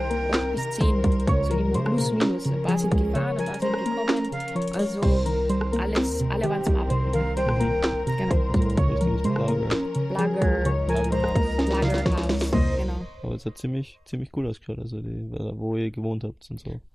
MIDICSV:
0, 0, Header, 1, 7, 480
1, 0, Start_track
1, 0, Tempo, 468750
1, 1307, Time_signature, 4, 2, 24, 8
1, 14500, End_track
2, 0, Start_track
2, 0, Title_t, "Flute"
2, 0, Program_c, 0, 73
2, 0, Note_on_c, 0, 79, 91
2, 545, Note_off_c, 0, 79, 0
2, 584, Note_on_c, 0, 82, 83
2, 813, Note_off_c, 0, 82, 0
2, 3466, Note_on_c, 0, 80, 85
2, 3694, Note_off_c, 0, 80, 0
2, 3706, Note_on_c, 0, 82, 92
2, 4385, Note_off_c, 0, 82, 0
2, 4427, Note_on_c, 0, 77, 87
2, 4655, Note_off_c, 0, 77, 0
2, 7305, Note_on_c, 0, 77, 90
2, 7534, Note_off_c, 0, 77, 0
2, 7546, Note_on_c, 0, 79, 88
2, 8225, Note_off_c, 0, 79, 0
2, 8265, Note_on_c, 0, 82, 79
2, 8493, Note_off_c, 0, 82, 0
2, 11146, Note_on_c, 0, 80, 83
2, 11374, Note_off_c, 0, 80, 0
2, 11386, Note_on_c, 0, 82, 90
2, 12065, Note_off_c, 0, 82, 0
2, 12107, Note_on_c, 0, 77, 86
2, 12335, Note_off_c, 0, 77, 0
2, 12826, Note_on_c, 0, 75, 93
2, 13049, Note_off_c, 0, 75, 0
2, 14500, End_track
3, 0, Start_track
3, 0, Title_t, "Synth keys"
3, 0, Program_c, 1, 88
3, 100, Note_on_c, 1, 70, 83
3, 782, Note_off_c, 1, 70, 0
3, 828, Note_on_c, 1, 72, 81
3, 1278, Note_off_c, 1, 72, 0
3, 1319, Note_on_c, 1, 73, 104
3, 1540, Note_off_c, 1, 73, 0
3, 1543, Note_on_c, 1, 70, 85
3, 1771, Note_off_c, 1, 70, 0
3, 1791, Note_on_c, 1, 72, 85
3, 2016, Note_off_c, 1, 72, 0
3, 2024, Note_on_c, 1, 70, 80
3, 2704, Note_off_c, 1, 70, 0
3, 2746, Note_on_c, 1, 68, 91
3, 3197, Note_off_c, 1, 68, 0
3, 3231, Note_on_c, 1, 73, 98
3, 3456, Note_off_c, 1, 73, 0
3, 3469, Note_on_c, 1, 70, 84
3, 3694, Note_off_c, 1, 70, 0
3, 3707, Note_on_c, 1, 72, 95
3, 3934, Note_off_c, 1, 72, 0
3, 3952, Note_on_c, 1, 70, 82
3, 4628, Note_off_c, 1, 70, 0
3, 4665, Note_on_c, 1, 73, 80
3, 5117, Note_off_c, 1, 73, 0
3, 5141, Note_on_c, 1, 72, 99
3, 5370, Note_off_c, 1, 72, 0
3, 5382, Note_on_c, 1, 70, 86
3, 5611, Note_off_c, 1, 70, 0
3, 5627, Note_on_c, 1, 72, 89
3, 5854, Note_off_c, 1, 72, 0
3, 5858, Note_on_c, 1, 70, 76
3, 6541, Note_off_c, 1, 70, 0
3, 6584, Note_on_c, 1, 67, 96
3, 7036, Note_off_c, 1, 67, 0
3, 7061, Note_on_c, 1, 72, 92
3, 7290, Note_off_c, 1, 72, 0
3, 7305, Note_on_c, 1, 70, 79
3, 7533, Note_off_c, 1, 70, 0
3, 7544, Note_on_c, 1, 72, 89
3, 7772, Note_off_c, 1, 72, 0
3, 7779, Note_on_c, 1, 70, 82
3, 8462, Note_off_c, 1, 70, 0
3, 8506, Note_on_c, 1, 72, 77
3, 8957, Note_off_c, 1, 72, 0
3, 8997, Note_on_c, 1, 73, 99
3, 9219, Note_off_c, 1, 73, 0
3, 9221, Note_on_c, 1, 70, 85
3, 9450, Note_off_c, 1, 70, 0
3, 9470, Note_on_c, 1, 72, 80
3, 9695, Note_off_c, 1, 72, 0
3, 9705, Note_on_c, 1, 70, 79
3, 10384, Note_off_c, 1, 70, 0
3, 10426, Note_on_c, 1, 68, 90
3, 10877, Note_off_c, 1, 68, 0
3, 10912, Note_on_c, 1, 73, 93
3, 11136, Note_off_c, 1, 73, 0
3, 11149, Note_on_c, 1, 70, 85
3, 11375, Note_off_c, 1, 70, 0
3, 11386, Note_on_c, 1, 72, 92
3, 11613, Note_off_c, 1, 72, 0
3, 11632, Note_on_c, 1, 70, 80
3, 12308, Note_off_c, 1, 70, 0
3, 12345, Note_on_c, 1, 73, 82
3, 12797, Note_off_c, 1, 73, 0
3, 12827, Note_on_c, 1, 72, 87
3, 13050, Note_off_c, 1, 72, 0
3, 14500, End_track
4, 0, Start_track
4, 0, Title_t, "String section"
4, 0, Program_c, 2, 48
4, 0, Note_on_c, 2, 48, 79
4, 0, Note_on_c, 2, 51, 83
4, 0, Note_on_c, 2, 70, 92
4, 1266, Note_off_c, 2, 48, 0
4, 1268, Note_off_c, 2, 51, 0
4, 1307, Note_on_c, 2, 61, 74
4, 1308, Note_on_c, 2, 53, 84
4, 5104, Note_off_c, 2, 70, 0
4, 5108, Note_off_c, 2, 61, 0
4, 5109, Note_off_c, 2, 53, 0
4, 5147, Note_on_c, 2, 51, 80
4, 5147, Note_on_c, 2, 60, 75
4, 5147, Note_on_c, 2, 70, 89
4, 8948, Note_off_c, 2, 51, 0
4, 8948, Note_off_c, 2, 60, 0
4, 8987, Note_on_c, 2, 53, 83
4, 8987, Note_on_c, 2, 61, 76
4, 10887, Note_off_c, 2, 61, 0
4, 10907, Note_on_c, 2, 63, 75
4, 12785, Note_off_c, 2, 70, 0
4, 12788, Note_off_c, 2, 53, 0
4, 12807, Note_off_c, 2, 63, 0
4, 12829, Note_on_c, 2, 51, 74
4, 12829, Note_on_c, 2, 70, 78
4, 12830, Note_on_c, 2, 60, 64
4, 13051, Note_off_c, 2, 51, 0
4, 13051, Note_off_c, 2, 60, 0
4, 13051, Note_off_c, 2, 70, 0
4, 14500, End_track
5, 0, Start_track
5, 0, Title_t, "Synth pluck"
5, 0, Program_c, 3, 84
5, 0, Note_on_c, 3, 48, 100
5, 0, Note_on_c, 3, 51, 83
5, 0, Note_on_c, 3, 55, 87
5, 110, Note_on_c, 3, 58, 86
5, 345, Note_on_c, 3, 60, 105
5, 568, Note_off_c, 3, 48, 0
5, 580, Note_on_c, 3, 48, 84
5, 811, Note_off_c, 3, 51, 0
5, 823, Note_on_c, 3, 51, 91
5, 1060, Note_off_c, 3, 55, 0
5, 1073, Note_on_c, 3, 55, 86
5, 1303, Note_off_c, 3, 48, 0
5, 1305, Note_off_c, 3, 51, 0
5, 1305, Note_off_c, 3, 60, 0
5, 1308, Note_off_c, 3, 58, 0
5, 1309, Note_off_c, 3, 55, 0
5, 1310, Note_on_c, 3, 49, 110
5, 1550, Note_on_c, 3, 53, 86
5, 1788, Note_on_c, 3, 56, 88
5, 2032, Note_on_c, 3, 58, 84
5, 2271, Note_on_c, 3, 61, 101
5, 2501, Note_off_c, 3, 49, 0
5, 2513, Note_on_c, 3, 49, 85
5, 2734, Note_off_c, 3, 53, 0
5, 2747, Note_on_c, 3, 53, 92
5, 2971, Note_off_c, 3, 56, 0
5, 2983, Note_on_c, 3, 56, 83
5, 3216, Note_off_c, 3, 49, 0
5, 3229, Note_off_c, 3, 58, 0
5, 3229, Note_on_c, 3, 49, 101
5, 3449, Note_off_c, 3, 53, 0
5, 3461, Note_on_c, 3, 53, 80
5, 3468, Note_off_c, 3, 61, 0
5, 3697, Note_off_c, 3, 56, 0
5, 3709, Note_on_c, 3, 56, 93
5, 3952, Note_on_c, 3, 58, 92
5, 4180, Note_on_c, 3, 61, 106
5, 4411, Note_off_c, 3, 49, 0
5, 4423, Note_on_c, 3, 49, 82
5, 4648, Note_off_c, 3, 53, 0
5, 4660, Note_on_c, 3, 53, 92
5, 4894, Note_off_c, 3, 56, 0
5, 4907, Note_on_c, 3, 56, 85
5, 5143, Note_off_c, 3, 53, 0
5, 5143, Note_off_c, 3, 61, 0
5, 5145, Note_off_c, 3, 49, 0
5, 5146, Note_off_c, 3, 56, 0
5, 5148, Note_on_c, 3, 48, 94
5, 5149, Note_off_c, 3, 58, 0
5, 5387, Note_on_c, 3, 51, 87
5, 5626, Note_on_c, 3, 55, 86
5, 5870, Note_on_c, 3, 58, 85
5, 6115, Note_on_c, 3, 60, 102
5, 6337, Note_off_c, 3, 48, 0
5, 6350, Note_on_c, 3, 48, 78
5, 6576, Note_off_c, 3, 51, 0
5, 6588, Note_on_c, 3, 51, 91
5, 6818, Note_off_c, 3, 55, 0
5, 6830, Note_on_c, 3, 55, 86
5, 7059, Note_off_c, 3, 48, 0
5, 7068, Note_off_c, 3, 58, 0
5, 7071, Note_on_c, 3, 48, 99
5, 7305, Note_off_c, 3, 51, 0
5, 7310, Note_off_c, 3, 60, 0
5, 7318, Note_on_c, 3, 51, 83
5, 7538, Note_off_c, 3, 55, 0
5, 7550, Note_on_c, 3, 55, 88
5, 7789, Note_on_c, 3, 58, 83
5, 8024, Note_on_c, 3, 60, 101
5, 8248, Note_off_c, 3, 48, 0
5, 8260, Note_on_c, 3, 48, 85
5, 8491, Note_off_c, 3, 51, 0
5, 8503, Note_on_c, 3, 51, 90
5, 8740, Note_off_c, 3, 55, 0
5, 8752, Note_on_c, 3, 55, 82
5, 8983, Note_off_c, 3, 48, 0
5, 8985, Note_off_c, 3, 51, 0
5, 8985, Note_off_c, 3, 60, 0
5, 8988, Note_off_c, 3, 58, 0
5, 8989, Note_off_c, 3, 55, 0
5, 8990, Note_on_c, 3, 49, 108
5, 9229, Note_on_c, 3, 53, 85
5, 9468, Note_on_c, 3, 56, 87
5, 9713, Note_on_c, 3, 58, 80
5, 9950, Note_on_c, 3, 61, 100
5, 10180, Note_off_c, 3, 49, 0
5, 10192, Note_on_c, 3, 49, 82
5, 10414, Note_off_c, 3, 53, 0
5, 10426, Note_on_c, 3, 53, 90
5, 10649, Note_off_c, 3, 56, 0
5, 10661, Note_on_c, 3, 56, 79
5, 10894, Note_off_c, 3, 49, 0
5, 10907, Note_on_c, 3, 49, 96
5, 10910, Note_off_c, 3, 58, 0
5, 11127, Note_off_c, 3, 53, 0
5, 11140, Note_on_c, 3, 53, 81
5, 11148, Note_off_c, 3, 61, 0
5, 11374, Note_off_c, 3, 56, 0
5, 11386, Note_on_c, 3, 56, 94
5, 11631, Note_on_c, 3, 58, 89
5, 11860, Note_on_c, 3, 61, 104
5, 12091, Note_off_c, 3, 49, 0
5, 12104, Note_on_c, 3, 49, 81
5, 12329, Note_off_c, 3, 53, 0
5, 12342, Note_on_c, 3, 53, 89
5, 12575, Note_off_c, 3, 56, 0
5, 12587, Note_on_c, 3, 56, 86
5, 12816, Note_off_c, 3, 58, 0
5, 12823, Note_off_c, 3, 61, 0
5, 12824, Note_off_c, 3, 53, 0
5, 12825, Note_off_c, 3, 49, 0
5, 12827, Note_off_c, 3, 56, 0
5, 12828, Note_on_c, 3, 51, 85
5, 12829, Note_on_c, 3, 48, 89
5, 12829, Note_on_c, 3, 55, 82
5, 12829, Note_on_c, 3, 58, 103
5, 13051, Note_off_c, 3, 48, 0
5, 13051, Note_off_c, 3, 51, 0
5, 13051, Note_off_c, 3, 55, 0
5, 13051, Note_off_c, 3, 58, 0
5, 14500, End_track
6, 0, Start_track
6, 0, Title_t, "808-style bass"
6, 0, Program_c, 4, 38
6, 0, Note_on_c, 4, 36, 108
6, 545, Note_off_c, 4, 36, 0
6, 827, Note_on_c, 4, 36, 110
6, 1057, Note_off_c, 4, 36, 0
6, 1067, Note_on_c, 4, 36, 104
6, 1297, Note_off_c, 4, 36, 0
6, 1307, Note_on_c, 4, 37, 113
6, 1786, Note_on_c, 4, 49, 101
6, 1802, Note_off_c, 4, 37, 0
6, 2128, Note_off_c, 4, 49, 0
6, 2986, Note_on_c, 4, 37, 102
6, 3217, Note_off_c, 4, 37, 0
6, 5146, Note_on_c, 4, 36, 112
6, 6225, Note_on_c, 4, 39, 93
6, 6241, Note_off_c, 4, 36, 0
6, 6405, Note_on_c, 4, 36, 101
6, 6420, Note_off_c, 4, 39, 0
6, 6577, Note_off_c, 4, 36, 0
6, 6826, Note_on_c, 4, 36, 105
6, 8225, Note_off_c, 4, 36, 0
6, 8506, Note_on_c, 4, 36, 110
6, 8737, Note_off_c, 4, 36, 0
6, 8747, Note_on_c, 4, 36, 104
6, 8977, Note_off_c, 4, 36, 0
6, 8987, Note_on_c, 4, 37, 113
6, 9467, Note_on_c, 4, 49, 97
6, 9482, Note_off_c, 4, 37, 0
6, 9809, Note_off_c, 4, 49, 0
6, 10666, Note_on_c, 4, 37, 102
6, 11588, Note_off_c, 4, 37, 0
6, 11627, Note_on_c, 4, 37, 105
6, 12318, Note_off_c, 4, 37, 0
6, 12347, Note_on_c, 4, 37, 110
6, 12807, Note_off_c, 4, 37, 0
6, 12827, Note_on_c, 4, 36, 117
6, 13273, Note_off_c, 4, 36, 0
6, 14500, End_track
7, 0, Start_track
7, 0, Title_t, "Drums"
7, 110, Note_on_c, 9, 42, 72
7, 213, Note_off_c, 9, 42, 0
7, 342, Note_on_c, 9, 39, 99
7, 344, Note_on_c, 9, 42, 73
7, 347, Note_on_c, 9, 38, 123
7, 445, Note_off_c, 9, 39, 0
7, 447, Note_off_c, 9, 42, 0
7, 450, Note_off_c, 9, 38, 0
7, 586, Note_on_c, 9, 42, 79
7, 688, Note_off_c, 9, 42, 0
7, 827, Note_on_c, 9, 36, 98
7, 831, Note_on_c, 9, 42, 83
7, 929, Note_off_c, 9, 36, 0
7, 933, Note_off_c, 9, 42, 0
7, 1065, Note_on_c, 9, 46, 82
7, 1066, Note_on_c, 9, 42, 65
7, 1067, Note_on_c, 9, 36, 95
7, 1146, Note_off_c, 9, 42, 0
7, 1146, Note_on_c, 9, 42, 67
7, 1168, Note_off_c, 9, 46, 0
7, 1169, Note_off_c, 9, 36, 0
7, 1227, Note_off_c, 9, 42, 0
7, 1227, Note_on_c, 9, 42, 68
7, 1307, Note_off_c, 9, 42, 0
7, 1307, Note_on_c, 9, 36, 114
7, 1307, Note_on_c, 9, 42, 77
7, 1409, Note_off_c, 9, 36, 0
7, 1410, Note_off_c, 9, 42, 0
7, 1545, Note_on_c, 9, 42, 78
7, 1648, Note_off_c, 9, 42, 0
7, 1787, Note_on_c, 9, 42, 97
7, 1889, Note_off_c, 9, 42, 0
7, 1907, Note_on_c, 9, 37, 92
7, 2009, Note_off_c, 9, 37, 0
7, 2030, Note_on_c, 9, 42, 67
7, 2132, Note_off_c, 9, 42, 0
7, 2262, Note_on_c, 9, 39, 95
7, 2264, Note_on_c, 9, 42, 72
7, 2267, Note_on_c, 9, 38, 123
7, 2364, Note_off_c, 9, 39, 0
7, 2366, Note_off_c, 9, 42, 0
7, 2369, Note_off_c, 9, 38, 0
7, 2505, Note_on_c, 9, 42, 74
7, 2607, Note_off_c, 9, 42, 0
7, 2751, Note_on_c, 9, 42, 84
7, 2853, Note_off_c, 9, 42, 0
7, 2986, Note_on_c, 9, 42, 82
7, 2987, Note_on_c, 9, 36, 97
7, 3088, Note_off_c, 9, 42, 0
7, 3089, Note_off_c, 9, 36, 0
7, 3227, Note_on_c, 9, 42, 73
7, 3329, Note_off_c, 9, 42, 0
7, 3467, Note_on_c, 9, 42, 63
7, 3546, Note_off_c, 9, 42, 0
7, 3546, Note_on_c, 9, 42, 63
7, 3626, Note_off_c, 9, 42, 0
7, 3626, Note_on_c, 9, 42, 64
7, 3706, Note_off_c, 9, 42, 0
7, 3706, Note_on_c, 9, 42, 87
7, 3808, Note_off_c, 9, 42, 0
7, 3826, Note_on_c, 9, 37, 94
7, 3928, Note_off_c, 9, 37, 0
7, 3950, Note_on_c, 9, 42, 73
7, 4052, Note_off_c, 9, 42, 0
7, 4181, Note_on_c, 9, 39, 98
7, 4186, Note_on_c, 9, 38, 121
7, 4186, Note_on_c, 9, 42, 45
7, 4266, Note_off_c, 9, 42, 0
7, 4266, Note_on_c, 9, 42, 53
7, 4284, Note_off_c, 9, 39, 0
7, 4288, Note_off_c, 9, 38, 0
7, 4346, Note_off_c, 9, 42, 0
7, 4346, Note_on_c, 9, 42, 56
7, 4427, Note_off_c, 9, 42, 0
7, 4427, Note_on_c, 9, 42, 61
7, 4506, Note_off_c, 9, 42, 0
7, 4506, Note_on_c, 9, 42, 68
7, 4586, Note_off_c, 9, 42, 0
7, 4586, Note_on_c, 9, 42, 73
7, 4666, Note_off_c, 9, 42, 0
7, 4666, Note_on_c, 9, 42, 52
7, 4726, Note_off_c, 9, 42, 0
7, 4726, Note_on_c, 9, 42, 65
7, 4786, Note_off_c, 9, 42, 0
7, 4786, Note_on_c, 9, 42, 79
7, 4846, Note_off_c, 9, 42, 0
7, 4846, Note_on_c, 9, 42, 90
7, 4905, Note_on_c, 9, 46, 82
7, 4949, Note_off_c, 9, 42, 0
7, 5008, Note_off_c, 9, 46, 0
7, 5146, Note_on_c, 9, 36, 109
7, 5146, Note_on_c, 9, 42, 72
7, 5146, Note_on_c, 9, 49, 95
7, 5248, Note_off_c, 9, 49, 0
7, 5249, Note_off_c, 9, 36, 0
7, 5249, Note_off_c, 9, 42, 0
7, 5386, Note_on_c, 9, 42, 74
7, 5488, Note_off_c, 9, 42, 0
7, 5627, Note_on_c, 9, 42, 94
7, 5729, Note_off_c, 9, 42, 0
7, 5746, Note_on_c, 9, 37, 92
7, 5849, Note_off_c, 9, 37, 0
7, 5869, Note_on_c, 9, 42, 66
7, 5972, Note_off_c, 9, 42, 0
7, 6100, Note_on_c, 9, 39, 98
7, 6102, Note_on_c, 9, 42, 73
7, 6105, Note_on_c, 9, 38, 118
7, 6202, Note_off_c, 9, 39, 0
7, 6205, Note_off_c, 9, 42, 0
7, 6207, Note_off_c, 9, 38, 0
7, 6344, Note_on_c, 9, 42, 72
7, 6447, Note_off_c, 9, 42, 0
7, 6589, Note_on_c, 9, 42, 82
7, 6692, Note_off_c, 9, 42, 0
7, 6825, Note_on_c, 9, 42, 83
7, 6826, Note_on_c, 9, 36, 90
7, 6927, Note_off_c, 9, 42, 0
7, 6928, Note_off_c, 9, 36, 0
7, 7066, Note_on_c, 9, 42, 73
7, 7169, Note_off_c, 9, 42, 0
7, 7305, Note_on_c, 9, 42, 75
7, 7408, Note_off_c, 9, 42, 0
7, 7546, Note_on_c, 9, 42, 85
7, 7649, Note_off_c, 9, 42, 0
7, 7667, Note_on_c, 9, 37, 89
7, 7769, Note_off_c, 9, 37, 0
7, 7790, Note_on_c, 9, 42, 71
7, 7892, Note_off_c, 9, 42, 0
7, 8021, Note_on_c, 9, 39, 95
7, 8023, Note_on_c, 9, 42, 70
7, 8026, Note_on_c, 9, 38, 118
7, 8124, Note_off_c, 9, 39, 0
7, 8126, Note_off_c, 9, 42, 0
7, 8129, Note_off_c, 9, 38, 0
7, 8265, Note_on_c, 9, 42, 77
7, 8368, Note_off_c, 9, 42, 0
7, 8506, Note_on_c, 9, 36, 101
7, 8510, Note_on_c, 9, 42, 81
7, 8609, Note_off_c, 9, 36, 0
7, 8612, Note_off_c, 9, 42, 0
7, 8745, Note_on_c, 9, 46, 83
7, 8746, Note_on_c, 9, 36, 92
7, 8746, Note_on_c, 9, 42, 65
7, 8826, Note_off_c, 9, 42, 0
7, 8826, Note_on_c, 9, 42, 64
7, 8847, Note_off_c, 9, 46, 0
7, 8849, Note_off_c, 9, 36, 0
7, 8906, Note_off_c, 9, 42, 0
7, 8906, Note_on_c, 9, 42, 63
7, 8986, Note_off_c, 9, 42, 0
7, 8986, Note_on_c, 9, 36, 112
7, 8986, Note_on_c, 9, 42, 73
7, 9088, Note_off_c, 9, 42, 0
7, 9089, Note_off_c, 9, 36, 0
7, 9225, Note_on_c, 9, 42, 77
7, 9328, Note_off_c, 9, 42, 0
7, 9466, Note_on_c, 9, 42, 96
7, 9568, Note_off_c, 9, 42, 0
7, 9586, Note_on_c, 9, 37, 90
7, 9688, Note_off_c, 9, 37, 0
7, 9709, Note_on_c, 9, 42, 64
7, 9811, Note_off_c, 9, 42, 0
7, 9940, Note_on_c, 9, 39, 97
7, 9942, Note_on_c, 9, 42, 74
7, 9945, Note_on_c, 9, 38, 118
7, 10043, Note_off_c, 9, 39, 0
7, 10045, Note_off_c, 9, 42, 0
7, 10048, Note_off_c, 9, 38, 0
7, 10184, Note_on_c, 9, 42, 74
7, 10286, Note_off_c, 9, 42, 0
7, 10430, Note_on_c, 9, 42, 83
7, 10532, Note_off_c, 9, 42, 0
7, 10666, Note_on_c, 9, 36, 94
7, 10666, Note_on_c, 9, 42, 81
7, 10768, Note_off_c, 9, 42, 0
7, 10769, Note_off_c, 9, 36, 0
7, 10907, Note_on_c, 9, 42, 73
7, 11009, Note_off_c, 9, 42, 0
7, 11147, Note_on_c, 9, 42, 61
7, 11226, Note_off_c, 9, 42, 0
7, 11226, Note_on_c, 9, 42, 62
7, 11306, Note_off_c, 9, 42, 0
7, 11306, Note_on_c, 9, 42, 65
7, 11386, Note_off_c, 9, 42, 0
7, 11386, Note_on_c, 9, 42, 88
7, 11489, Note_off_c, 9, 42, 0
7, 11507, Note_on_c, 9, 37, 92
7, 11609, Note_off_c, 9, 37, 0
7, 11627, Note_on_c, 9, 36, 91
7, 11630, Note_on_c, 9, 42, 72
7, 11729, Note_off_c, 9, 36, 0
7, 11732, Note_off_c, 9, 42, 0
7, 11867, Note_on_c, 9, 38, 60
7, 11867, Note_on_c, 9, 42, 44
7, 11947, Note_off_c, 9, 42, 0
7, 11947, Note_on_c, 9, 42, 50
7, 11969, Note_off_c, 9, 38, 0
7, 11987, Note_on_c, 9, 38, 59
7, 12027, Note_off_c, 9, 42, 0
7, 12027, Note_on_c, 9, 42, 54
7, 12090, Note_off_c, 9, 38, 0
7, 12107, Note_off_c, 9, 42, 0
7, 12107, Note_on_c, 9, 38, 73
7, 12107, Note_on_c, 9, 42, 59
7, 12186, Note_off_c, 9, 42, 0
7, 12186, Note_on_c, 9, 42, 67
7, 12209, Note_off_c, 9, 38, 0
7, 12226, Note_on_c, 9, 38, 71
7, 12267, Note_off_c, 9, 42, 0
7, 12267, Note_on_c, 9, 42, 73
7, 12329, Note_off_c, 9, 38, 0
7, 12347, Note_off_c, 9, 42, 0
7, 12347, Note_on_c, 9, 36, 99
7, 12347, Note_on_c, 9, 38, 89
7, 12347, Note_on_c, 9, 42, 50
7, 12407, Note_off_c, 9, 42, 0
7, 12407, Note_on_c, 9, 42, 62
7, 12449, Note_off_c, 9, 36, 0
7, 12450, Note_off_c, 9, 38, 0
7, 12467, Note_off_c, 9, 42, 0
7, 12467, Note_on_c, 9, 38, 84
7, 12467, Note_on_c, 9, 42, 76
7, 12527, Note_off_c, 9, 42, 0
7, 12527, Note_on_c, 9, 42, 87
7, 12569, Note_off_c, 9, 38, 0
7, 12587, Note_on_c, 9, 38, 107
7, 12587, Note_on_c, 9, 46, 83
7, 12629, Note_off_c, 9, 42, 0
7, 12689, Note_off_c, 9, 46, 0
7, 12690, Note_off_c, 9, 38, 0
7, 12708, Note_on_c, 9, 38, 96
7, 12810, Note_off_c, 9, 38, 0
7, 12827, Note_on_c, 9, 36, 110
7, 12827, Note_on_c, 9, 43, 109
7, 12827, Note_on_c, 9, 57, 91
7, 12930, Note_off_c, 9, 36, 0
7, 12930, Note_off_c, 9, 43, 0
7, 12930, Note_off_c, 9, 57, 0
7, 14500, End_track
0, 0, End_of_file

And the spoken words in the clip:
Acht bis zehn, so immer, plus, mhm. minus. Ein paar sind gefahren, ein paar sind gekommen. Also alles, alle waren zum Arbeiten da. Mhm. Genau. Also richtiges Blogger. Blogger. Bloggerhaus. Bloggerhaus, genau. Aber es hat ziemlich, ziemlich cool ausgeschaut, also die, wo ihr gewohnt habt und so.